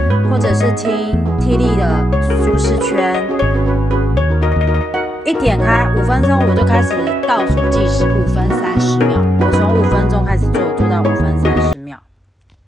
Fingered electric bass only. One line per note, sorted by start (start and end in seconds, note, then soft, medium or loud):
0.00 0.11 C#2 medium
0.11 0.45 G#2 medium
0.50 0.72 G#2 medium
1.13 1.35 E2 medium
1.38 2.14 B1 medium
2.14 2.48 C#2 medium
2.53 2.76 C#2 medium
3.42 4.18 G#1 medium
4.18 4.52 D#2 medium
4.56 4.79 D#2 medium
5.46 6.23 A#1 medium
6.23 6.56 F#2 medium
6.61 6.83 F#2 medium
7.50 7.71 C#2 loud
7.74 7.97 G#1 medium
8.00 8.23 A#1 medium
8.27 8.48 B1 medium
8.77 9.10 B2 medium
9.16 9.48 F#2 medium
9.53 9.86 F#2 medium
9.92 10.24 B1 medium
10.29 10.51 G#1 medium
10.80 11.14 G#2 medium
11.20 11.52 D#2 loud
11.56 11.73 D#2 medium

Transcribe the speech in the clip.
或者是听 T 力的舒适圈，一点开五分钟，我就开始倒数计时，五分三十秒，我从五分钟开始做，做到五分三十秒，